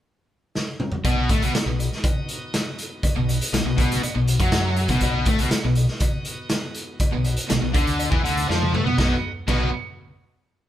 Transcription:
0.55 snare
0.80 mid tom
0.92 floor tom
1.05 fingered electric bass B1, distorted electric guitar B2, tonewheel organ B3 D#4 F#4 D#5, kick, closed hi-hat, cowbell
1.29 fingered electric bass A2, distorted electric guitar A3, kick, closed hi-hat, cowbell
1.41 fingered electric bass B1, distorted electric guitar B2, closed hi-hat
1.54 muted distorted electric guitar stroke, muted overdriven electric guitar stroke, snare, closed hi-hat, cowbell
1.66 fingered electric bass B1, distorted electric guitar B2
1.79 closed hi-hat, cowbell
1.92 snare
2.04 kick, closed hi-hat, cowbell
2.29 closed hi-hat
2.54 snare, closed hi-hat, cowbell
2.78 closed hi-hat
3.03 kick, closed hi-hat, cowbell
3.16 fingered electric bass B1, distorted electric guitar B2
3.29 closed hi-hat, cowbell
3.41 closed hi-hat
3.53 fingered electric bass B1, distorted electric guitar B2, snare, closed hi-hat, cowbell
3.65 fingered electric bass B1, distorted electric guitar B2
3.78 fingered electric bass B1, distorted electric guitar B2, kick, closed hi-hat, cowbell
3.92 snare, closed hi-hat
4.03 muted distorted electric guitar stroke, muted overdriven electric guitar stroke, closed hi-hat, cowbell
4.15 fingered electric bass B1, distorted electric guitar B2
4.27 closed hi-hat
4.40 fingered electric bass F#2, distorted electric guitar F#3, kick, closed hi-hat
4.52 snare, closed hi-hat, cowbell
4.76 closed hi-hat
4.88 fingered electric bass B1, distorted electric guitar B2, kick, closed hi-hat
5.01 fingered electric bass B1, distorted electric guitar B2, tonewheel organ B3 F#4 D#5, kick, closed hi-hat, cowbell
5.25 fingered electric bass A2, distorted electric guitar A3, kick, closed hi-hat, cowbell
5.39 fingered electric bass B1, distorted electric guitar B2, closed hi-hat
5.51 muted overdriven electric guitar stroke, muted distorted electric guitar stroke, muted fingered electric bass stroke, snare, closed hi-hat, cowbell
5.64 fingered electric bass B1, distorted electric guitar B2
5.75 closed hi-hat, cowbell
5.88 snare
6.00 kick, closed hi-hat, cowbell
6.25 closed hi-hat
6.49 snare, closed hi-hat, cowbell
6.74 closed hi-hat
7.00 kick, closed hi-hat, cowbell
7.13 fingered electric bass B1, distorted electric guitar B2
7.24 closed hi-hat, cowbell
7.37 closed hi-hat
7.49 fingered electric bass B1, distorted electric guitar B2, snare, closed hi-hat, cowbell
7.62 fingered electric bass B1, distorted electric guitar B2
7.74 fingered electric bass D2, distorted electric guitar D3, kick, closed hi-hat, cowbell
7.87 closed hi-hat
7.99 closed hi-hat, cowbell
8.11 fingered electric bass E2, distorted electric guitar E3, kick
8.24 fingered electric bass D2, distorted electric guitar D3, closed hi-hat
8.37 closed hi-hat
8.49 fingered electric bass F2, distorted electric guitar F3, snare, cowbell
8.62 high tom
8.73 fingered electric bass A2, distorted electric guitar A3, mid tom
8.85 fingered electric bass B2, distorted electric guitar B3, floor tom
8.97 fingered electric bass B1, distorted electric guitar B2 F#3 B3 D#4 F#4 B4, tonewheel organ B3 D#4 F#4 D#5, kick, snare, cowbell
9.48 fingered electric bass B1, distorted electric guitar B2 F#3 B3 D#4 F#4 B4, kick, crash, cowbell

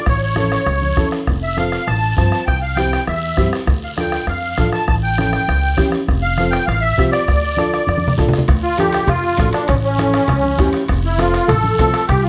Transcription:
0.06 upright bass A1, accordion C#5, bombo low, bombo rim, long guiro
0.23 accordion C#5
0.35 upright piano C#4 E4 A4, bombo rim, high conga, short guiro
0.52 bombo rim, short guiro
0.66 upright bass C#2, bombo rim, long guiro
0.82 high conga
0.96 upright bass E2, upright piano C#4 E4 A4, bombo low, bombo rim, high conga, short guiro
1.11 bombo rim, short guiro
1.27 upright bass F1, bombo low, bombo rim, long guiro
1.43 accordion E5
1.57 upright piano C4 F4 A4, accordion F5, bombo rim, high conga, short guiro
1.72 bombo rim, short guiro
1.87 upright bass A1, accordion A5, bombo rim, long guiro
2.17 upright bass G2, upright piano C4 F4 C5, accordion A5, bombo low, bombo rim, high conga, short guiro
2.32 bombo rim, short guiro
2.47 upright bass C2, accordion G5, bombo low, bombo rim, long guiro
2.62 accordion F5
2.75 upright piano C4 E4 G4, accordion G5, bombo rim, high conga, short guiro
2.93 bombo rim, short guiro
3.07 upright bass E2, accordion E5, bombo rim, long guiro
3.37 upright bass G2, upright piano C4 E4 G4, bombo low, bombo rim, high conga, short guiro
3.53 bombo rim, short guiro
3.67 upright bass D2, bombo low, bombo rim, long guiro
3.84 accordion F5
3.97 upright piano D4 F4 A4, accordion G5, bombo rim, high conga, short guiro
4.12 bombo rim, short guiro
4.27 upright bass F2, accordion F5, bombo rim, long guiro
4.58 upright bass A1, upright piano D4 F4 A4, bombo low, bombo rim, high conga, short guiro
4.73 accordion A5, bombo rim, short guiro
4.88 upright bass A1, accordion A5, bombo low, bombo rim, long guiro
5.03 accordion G5
5.18 upright piano C#4 E4 A4, bombo rim, high conga, short guiro
5.33 bombo rim, short guiro
5.48 upright bass C#2, bombo rim, long guiro
5.77 upright bass E2, upright piano C#4 E4 G4, bombo low, bombo rim, high conga, short guiro
5.92 bombo rim, short guiro
6.08 upright bass F1, bombo low, bombo rim, long guiro
6.22 accordion F5
6.37 upright piano C4 F4 A4, bombo rim, high conga, short guiro
6.51 accordion G5, bombo rim, short guiro
6.66 upright bass A1, accordion F5, bombo rim, long guiro
6.81 accordion E5
6.97 upright bass C2, upright piano C4 F4 G4, bombo low, bombo rim, high conga, short guiro
7.11 accordion D5, bombo rim, short guiro
7.28 upright bass D2, bombo low, bombo rim, long guiro
7.57 upright piano D4 F4 A4, bombo rim, high conga, short guiro
7.74 bombo rim, short guiro
7.87 upright bass F2, bombo rim, high conga, long guiro
7.98 high conga
8.08 low conga
8.17 upright bass A1, upright piano D4 F4 A4, bombo low, bombo rim, low conga, short guiro
8.29 low conga
8.33 bombo rim, short guiro
8.38 low conga
8.48 upright bass D2, bombo low, bombo rim, high timbale, long guiro
8.63 accordion F4
8.77 upright piano D4 F4 A4, accordion G4, bombo rim, high conga, high timbale, short guiro
8.92 bombo rim, high timbale, short guiro
9.07 upright bass F2, accordion F4, bombo rim, low conga, high timbale, long guiro
9.37 upright bass A1, upright piano D4 F4 A4, bombo low, bombo rim, high conga, high timbale, low timbale, short guiro
9.53 accordion D4, bombo rim, high timbale, short guiro
9.68 upright bass A1, accordion C#4, bombo low, bombo rim, low conga, high timbale, long guiro
9.84 accordion C#4
9.98 upright piano C#4 E4 A4, bombo rim, high conga, high timbale, short guiro
10.14 bombo rim, high timbale, short guiro
10.28 upright bass C#2, bombo rim, low conga, high timbale, long guiro
10.43 high conga
10.58 upright bass E2, upright piano C#4 E4 G4, bombo low, bombo rim, high conga, high timbale, low timbale, short guiro
10.73 bombo rim, high timbale, short guiro
10.88 upright bass F1, bombo low, bombo rim, high timbale, long guiro
11.05 accordion E4
11.18 upright piano C4 F4 A4, accordion F4, bombo rim, high conga, high timbale, short guiro
11.34 bombo rim, high timbale, short guiro
11.48 upright bass A1, accordion A4, bombo rim, low conga, high timbale, long guiro
11.64 high conga
11.77 upright bass C2, upright piano C4 F4 A4, accordion A4, bombo low, bombo rim, high conga, high timbale, low timbale, short guiro
11.94 bombo rim, high timbale, short guiro
12.08 upright bass C2, accordion G4, bombo low, bombo rim, low conga, high timbale, long guiro
12.23 accordion F4

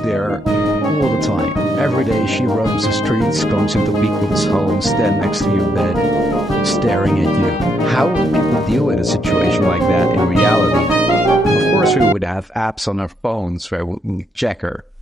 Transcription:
Already playing: tuba D#2, euphonium D#4, trumpet section D#5
0.09 french horn section G#3 C4 D#4
0.27 french horn section G#3 C4 D#4, euphonium F4, trumpet section F5
0.45 tuba G#2, euphonium D#4, trumpet section D#5, concert bass drum, snare, crash
0.63 french horn section G#3 C4 D#4, snare
0.81 trombone section D#3 C4, french horn section G#3 C4 D#4, euphonium C#4, trumpet section C#5, snare
0.99 tuba D#2, euphonium C4, trumpet section C5, concert bass drum, snare
1.19 french horn section G#3 C4 D#4, snare
1.36 trombone section D#3 C4, french horn section G#3 C4 D#4, euphonium C#4, trumpet section C#5, snare
1.54 tuba G2, euphonium D#4, trumpet section D#5, concert bass drum, snare
1.74 french horn section A#3 C#4 D#4
1.91 trombone section D#3 A#3, french horn section A#3 C#4 D#4, euphonium C#4, trumpet section C#5
2.09 tuba G2, euphonium C4, trumpet section C5, concert bass drum, snare
2.29 french horn section A#3 C#4 D#4, snare
2.46 trombone section D#3 A#3, euphonium A#3, french horn section A#3 C#4 D#4, trumpet section A#4, snare
2.64 tuba G#2, euphonium G#3, trumpet section G#4, concert bass drum, snare
2.82 french horn section G#3 C4 D#4, euphonium C4, trumpet section C5, snare
3.01 trombone section D#3 G#3, french horn section G#3 C4 D#4, snare
3.19 tuba D#2, euphonium A#3, trumpet section A#4, concert bass drum, snare
3.37 euphonium G#3, french horn section G#3 C4 D#4, trumpet section G#4, snare
3.56 trombone section D#3 G#3, french horn section G#3 C4 D#4, snare
3.74 tuba G#2, euphonium C4, trumpet section C5, concert bass drum, snare
3.93 euphonium G#3, french horn section G#3 C4 D#4, trumpet section G#4
4.11 trombone section D#3 G#3, french horn section G#3 C4 D#4
4.29 tuba D#2, euphonium G#3, trumpet section G#4, concert bass drum, snare
4.48 french horn section G#3 C4 D#4, snare
4.66 trombone section D#3 G#3, french horn section G#3 C4 D#4, euphonium C4, trumpet section C5, snare
4.84 tuba D#2, euphonium A#3, trumpet section A#4, concert bass drum, snare, crash
5.03 french horn section G3 D#4, snare
5.21 trombone section D#3 G3, french horn section G3 D#4, euphonium G#3, trumpet section G#4, snare
5.40 tuba A#1, euphonium G3, trumpet section G4, concert bass drum, snare
5.58 french horn section G3 D#4, snare
5.75 trombone section D#3 G3, french horn section G3 D#4, euphonium G#3, trumpet section G#4, snare
5.94 tuba D2, euphonium A#3, trumpet section A#4, concert bass drum, snare
6.13 french horn section G#3 A#3 F4
6.31 trombone section F3 A#3, euphonium G#3, french horn section G#3 A#3 F4, trumpet section G#4
6.48 tuba D2, euphonium G3, trumpet section G4, concert bass drum, snare
6.68 french horn section G#3 A#3 F4, snare
6.86 euphonium F3, trombone section F3 A#3, french horn section G#3 A#3 F4, trumpet section F4, snare
7.05 tuba D#2, euphonium D#3, trumpet section D#4, concert bass drum, snare
7.23 french horn section G3 A#3 D#4, euphonium G3, trumpet section G4, snare
7.41 trombone section D#3 A#3, french horn section G3 A#3 D#4, snare
7.59 tuba A#1, euphonium F3, trumpet section F4, concert bass drum, snare
7.77 euphonium D#3, french horn section G3 A#3 D#4, trumpet section D#4, snare
7.96 trombone section D#3 A#3, french horn section G3 A#3 D#4, snare
8.13 tuba D#2, euphonium G3, trumpet section G4, concert bass drum, snare
8.32 euphonium D#3, french horn section G3 A#3 D#4, trumpet section D#4
8.51 trombone section D#3 A#3, french horn section G3 A#3 D#4
8.70 tuba A#1, concert bass drum, snare
8.88 french horn section G3 A#3 D#4
9.06 trombone section D#3 A#3, french horn section G3 A#3 D#4
9.24 tuba A#1, euphonium D#4, trumpet section D#5, concert bass drum, snare, crash
9.43 french horn section F#3 A#3 F#4, snare
9.61 trombone section F#3 A#3, french horn section F#3 A#3 F#4, euphonium C#4, trumpet section C#5, snare
9.79 tuba A#1, euphonium C4, trumpet section C5, concert bass drum, snare
9.98 french horn section F#3 A#3 F#4, snare
10.15 trombone section F#3 A#3, french horn section F#3 A#3 F#4, euphonium C#4, trumpet section C#5, snare
10.34 tuba A#1, euphonium D#4, trumpet section D#5, concert bass drum, snare
10.54 french horn section G3 C#4 D#4
10.71 french horn section G3 C#4 D#4, trombone section G3 C#4, euphonium C#4, trumpet section C#5
10.89 tuba A#1, euphonium D#4, trumpet section D#5, concert bass drum, snare
11.08 french horn section G3 C#4 D#4, euphonium F4, trumpet section F5, snare
11.25 trombone section G3 C#4, french horn section G3 C#4 D#4, euphonium G4, trumpet section G5, snare
11.44 tuba G#1, euphonium G#4, trumpet section G#5, concert bass drum, snare
11.63 french horn section G#3 C4 D#4, snare
11.81 trombone section G#3 C4, french horn section G#3 C4 D#4, euphonium F#4, trumpet section F#5, snare
11.98 tuba D#2, euphonium F4, trumpet section F5, concert bass drum, snare

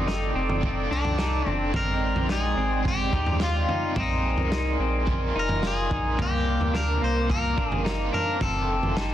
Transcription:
Already playing: sub bass G1, overdriven electric guitar F2 C3 D#3 A3 C4 F4, clean electric guitar D#4, analog synth pad A4 D5 G5 D6
0.07 clean electric guitar D#4, snare
0.35 sub bass F1, clean electric guitar C4
0.49 floor tom
0.61 overdriven electric guitar D#3 A3 D4, kick, floor tom
0.66 overdriven electric guitar F4
0.91 sub bass C2, clean electric guitar D4
1.05 floor tom
1.16 overdriven electric guitar D#3 A3 D4, clean electric guitar D#4, snare
1.21 overdriven electric guitar F4
1.46 sub bass F1, clean electric guitar C4 D4, floor tom
1.71 sub bass G#1, overdriven electric guitar G#3 C4, analog synth pad G#3 G5 C6, clean electric guitar C4, kick, floor tom
1.76 overdriven electric guitar D#4, clean electric guitar A#4
2.15 sub bass A#1, floor tom
2.29 clean electric guitar D#4 G#4, snare
2.57 sub bass G#1, clean electric guitar C4
2.83 overdriven electric guitar G#3 C4 D#4, kick, floor tom
2.88 overdriven electric guitar G4, clean electric guitar G4
3.13 sub bass D#2, clean electric guitar D#4, kick
3.26 floor tom
3.38 overdriven electric guitar G#3 C4 D#4, clean electric guitar F4, snare
3.43 clean electric guitar F4, overdriven electric guitar G4
3.69 clean electric guitar D#4, floor tom
3.94 sub bass A#1, overdriven electric guitar A#2 D#3, clean electric guitar C4, analog synth pad A#4 G#5, kick, floor tom
3.98 overdriven electric guitar G#3 C4 F4, clean electric guitar D#4
4.37 sub bass C2, floor tom
4.52 clean electric guitar D#4, snare
4.79 sub bass A#1, clean electric guitar C4
5.05 overdriven electric guitar D#3 G#3 C4, kick, floor tom
5.10 overdriven electric guitar F4
5.36 sub bass F1, clean electric guitar D#4 A#4
5.49 floor tom
5.61 overdriven electric guitar D#3 G#3 C4, clean electric guitar F4, snare
5.66 overdriven electric guitar F4, clean electric guitar G#4
5.91 sub bass A#1, clean electric guitar D#4, kick, floor tom
6.17 sub bass C2, overdriven electric guitar C3 A#3, clean electric guitar A#3, analog synth pad A#4 F5 D6, kick, floor tom
6.22 overdriven electric guitar C4 F4, clean electric guitar G4
6.60 sub bass D2, floor tom
6.73 clean electric guitar D4 A#4, snare
7.01 sub bass C2, clean electric guitar A#3 C5
7.28 overdriven electric guitar D#3 A#3 C4, clean electric guitar A#4, kick, floor tom
7.33 overdriven electric guitar F4
7.57 sub bass G1, clean electric guitar D4, kick
7.72 floor tom
7.84 overdriven electric guitar D#3 A#3 C4, clean electric guitar D#4, snare
7.89 overdriven electric guitar F4
8.13 clean electric guitar D4 A#4, floor tom
8.40 sub bass F1, overdriven electric guitar F2 C3 D#3 A3 D4 F4, clean electric guitar C4 A4, analog synth pad A4 G5 D6, kick, floor tom
8.82 sub bass G1, floor tom
8.95 overdriven electric guitar D#3 A3 D4, clean electric guitar D#4, snare
9.00 overdriven electric guitar F4

